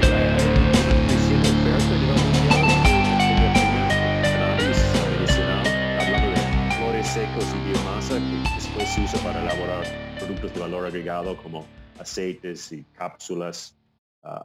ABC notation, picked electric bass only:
X:1
M:4/4
L:1/8
Q:1/4=86
K:none
V:1 name="Picked electric bass" clef=bass
D,,,2 D,,, D,,, D,,, D,,, D,,, D,,, | G,,,2 G,,, G,,, G,,, G,,, _B,,, C,, | C,,2 C,, C,, C,, C,, C,, C,, | D,,,2 D,,, D,,, D,,, D,,, D,,, D,,, |
D,,,2 D,,, D,,, D,,, D,,, D,,, D,,, |]